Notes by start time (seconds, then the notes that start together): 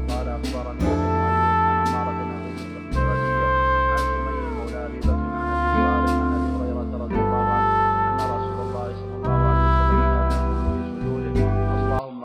Already playing: C2 D3 A#3 E4 A4
0.08 snare
0.43 snare
0.79 F2 F3 A3 D4 G4, brush sweep, kick, crash
0.84 E4 A4
1.85 brush sweep, snare, hi-hat pedal
2.56 snare
2.91 C2 A4 C5, brush sweep, snare
3.97 brush sweep, snare, hi-hat pedal
4.67 snare
5.00 D2 C4 F4, brush sweep, snare
5.04 F4
5.73 D3 A3 C4
5.78 F4
6.07 brush sweep, snare, hi-hat pedal
7.10 G1 F3 G3 B3 G4, brush sweep
7.14 F4 A4
8.18 brush sweep, snare, hi-hat pedal
9.23 C2 E3 B3 D#4, brush sweep
9.27 E4
9.92 G3
9.98 B3
10.02 E4
10.30 brush sweep, snare, hi-hat pedal
10.66 E2
11.01 B1
11.35 G1 G3 B3, brush sweep, snare
11.39 E4
11.43 G4